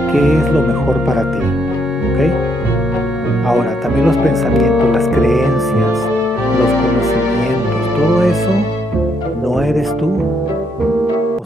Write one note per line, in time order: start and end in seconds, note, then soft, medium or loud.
0.00 0.20 A#2 soft
0.00 1.37 F3 soft
0.00 1.43 F3 soft
0.00 1.08 A#3 soft
0.00 0.16 C4 medium
0.00 0.46 C#4 soft
0.00 0.77 F4 soft
0.00 1.37 F4 medium
0.00 1.36 A#4 soft
0.00 1.42 F5 soft
0.16 0.66 C#2 medium
0.16 1.42 C#3 soft
0.16 0.66 C#3 medium
0.16 0.78 A#3 medium
0.47 4.37 C#4 soft
0.47 0.72 F4 soft
0.47 0.72 A#4 soft
0.47 0.71 C#5 soft
0.78 1.28 C#2 soft
0.78 1.28 C#3 medium
0.78 1.39 A#3 medium
0.78 1.42 F4 soft
1.09 2.31 A#3 soft
1.09 1.33 F4 soft
1.09 1.33 A#4 soft
1.09 1.33 C#5 soft
1.40 1.89 F#1 medium
1.40 2.65 F#2 soft
1.40 1.89 F#2 medium
1.40 3.83 F#3 soft
1.40 2.00 C#4 medium
1.40 1.48 F#4 medium
1.40 3.84 A#4 soft
1.40 3.87 C#5 medium
1.71 2.65 C#3 soft
1.71 1.94 F#4 soft
1.71 1.79 G#4 soft
1.71 1.94 A#4 soft
1.71 1.94 C#5 soft
2.02 2.50 C#2 medium
2.02 2.54 C4 medium
2.02 3.22 F#4 soft
2.02 2.11 A#4 medium
2.31 3.54 A#3 soft
2.31 2.55 F#4 soft
2.31 2.63 G#4 medium
2.31 2.55 A#4 soft
2.31 2.55 C#5 medium
2.56 2.63 C4 soft
2.63 3.11 A#1 medium
2.63 3.90 A#2 medium
2.63 3.12 A#2 medium
2.63 3.25 A#3 medium
2.63 2.72 F#4 medium
2.93 3.90 F#3 soft
2.93 3.03 F4 soft
2.93 3.17 F#4 medium
2.93 3.17 A#4 medium
2.93 3.17 C#5 medium
3.24 3.74 A#1 medium
3.24 3.74 A#2 medium
3.24 3.71 F#3 medium
3.24 3.33 D#4 medium
3.24 3.90 F#4 soft
3.55 3.90 A#3 soft
3.55 3.64 C#4 medium
3.55 3.79 F#4 medium
3.55 3.80 A#4 medium
3.55 3.79 C#5 medium
3.87 4.36 C#2 medium
3.87 5.14 C#3 medium
3.87 4.37 C#3 medium
3.87 5.09 G3 medium
3.87 4.49 C#4 medium
3.87 4.19 E4 medium
3.87 6.04 A4 medium
3.87 5.10 C#5 medium
4.17 5.15 G3 soft
4.17 4.28 F4 medium
4.17 4.42 G4 medium
4.17 4.42 A4 medium
4.17 4.41 E5 medium
4.49 4.99 C#2 medium
4.49 4.99 C#3 medium
4.49 5.11 A#3 medium
4.49 5.14 E4 soft
4.49 4.59 G4 medium
4.80 4.91 E4 medium
4.80 5.04 G4 medium
4.80 5.04 A4 medium
4.80 5.04 E5 medium
5.11 5.61 D2 medium
5.11 6.39 D3 medium
5.11 5.61 D3 medium
5.11 6.06 F3 medium
5.11 5.72 A3 medium
5.11 5.21 F4 medium
5.11 7.32 D5 medium
5.43 6.39 A3 soft
5.43 5.67 F4 medium
5.43 5.52 G4 medium
5.43 5.67 A4 medium
5.43 5.66 D5 medium
5.73 6.23 A1 medium
5.73 6.23 A2 medium
5.73 6.35 A3 medium
5.73 6.39 F4 soft
5.73 6.05 F4 medium
6.05 6.98 D4 soft
6.05 6.28 F4 medium
6.05 6.28 A4 medium
6.05 6.37 A4 medium
6.05 6.29 D5 medium
6.35 7.60 A#1 medium
6.35 7.67 A#2 medium
6.35 7.60 A#2 medium
6.35 7.66 G3 medium
6.35 7.00 C4 medium
6.35 6.96 G4 medium
6.35 6.44 G4 medium
6.35 6.96 A#4 medium
6.35 7.66 A#4 medium
6.35 6.97 D5 medium
6.68 7.67 A#3 soft
6.68 7.63 G4 medium
6.99 7.32 A#3 medium
6.99 7.95 D4 soft
6.99 7.63 G4 soft
6.99 7.63 A#4 medium
6.99 7.64 D5 soft
7.29 7.37 G3 medium
7.29 7.67 G3 soft
7.48 7.64 E3 soft
7.61 8.73 A1 soft
7.61 8.28 A2 soft
7.61 8.73 A2 soft
7.61 8.27 F3 medium
7.61 8.31 F3 soft
7.61 8.28 A4 soft
7.61 8.62 A4 soft
7.61 8.62 A4 medium
7.61 8.29 D5 soft
7.61 8.31 D5 soft
7.65 8.28 D5 soft
7.96 8.31 D4 soft
7.96 8.32 F4 soft
8.29 8.96 A2 soft
8.29 8.62 E3 soft
8.29 8.72 A4 soft
8.29 8.73 C#5 soft
8.29 8.62 C#5 soft
8.29 8.72 E5 soft
8.61 8.96 C#4 soft
8.61 8.96 E4 soft
8.92 9.43 D2 medium
8.92 9.44 D2 medium
8.92 10.18 D3 soft
8.92 9.08 F3 medium
8.92 10.14 F4 medium
8.92 10.14 A4 soft
9.23 9.32 E3 medium
9.23 10.21 D4 soft
9.23 9.49 A4 soft
9.23 9.49 D5 soft
9.23 9.48 F5 soft
9.42 9.49 C3 medium
9.56 10.05 A1 medium
9.56 10.06 A2 medium
9.56 10.20 D3 medium
9.56 10.21 F4 soft
9.88 10.11 A4 soft
9.88 10.11 D5 medium
9.88 10.21 D5 soft
9.88 10.11 F5 medium
10.17 10.67 D2 medium
10.17 11.39 D3 medium
10.17 10.49 E3 medium
10.17 11.38 E4 medium
10.17 11.38 G4 medium
10.49 10.63 G3 medium
10.49 11.39 C#4 soft
10.49 10.72 G4 soft
10.49 10.72 C#5 medium
10.49 10.72 E5 medium
10.80 11.28 D2 medium
10.80 11.29 D2 medium
10.80 11.39 A#3 medium
10.80 11.39 E4 soft
11.10 11.33 G4 medium
11.10 11.39 C#5 medium
11.10 11.33 C#5 medium
11.10 11.33 E5 medium